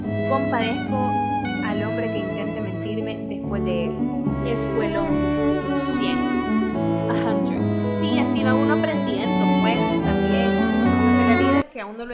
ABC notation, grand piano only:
X:1
M:6/8
L:1/16
Q:3/8=73
K:D
V:1 name="Grand piano"
^G,, ^G, B, D B, D G,, G, B, D B, D | A,, E, A, D A, D A,, E, A, C A, C | D,, F A F D C C,, G A G E D | D,, F A F D C D E D F A, F |
A,, E A E C B, ^G,, E B E D C | A,, E A E C B, C D C E A, E | E,, G c G C B, F,, A c A F E |]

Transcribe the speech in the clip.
Compadezco al hombre que intente mentirme después de él. Escuelón y un 100. A hundred. Sí, así va uno aprendiendo, pues también cosas de la vida que a uno lo